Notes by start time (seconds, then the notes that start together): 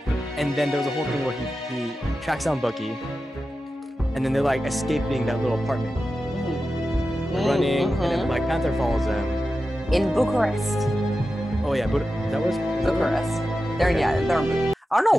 0.07 B1 B2 D#3 F#3 B3 D#4 F#4 F#5, taiko
0.39 B1 B2 D#3
1.05 B1 B2 D#3 F#3
1.38 B1 B2 D#3 D#4 D#5
2.03 C#2 C#3 E3 G#3 C#4 C#5, taiko
2.36 C#2 C#3 E3
3.01 C#2 C#3 E3
3.34 C#2 C#3 E3 C#4
3.99 A1 A2 A3 C4 A4 E5, taiko
4.98 taiko
5.94 E1 E2 G2 G3 B3 B4, taiko
6.62 E4
6.94 taiko
7.27 F#4
7.90 C2 C3 C4 E4 C5 E5, taiko
8.25 taiko low-mid
8.91 taiko
9.88 G#1 G#2 G#3 D#4 G#5, taiko
10.21 taiko low-mid
10.53 G#4
10.86 taiko mid
11.19 taiko mid
11.52 taiko low
11.84 A1 A2 E3 C4 E4 C5 E5, taiko
12.18 taiko low-mid
12.83 taiko
13.81 E1 E2 B3 G4 B4, taiko
14.14 taiko low-mid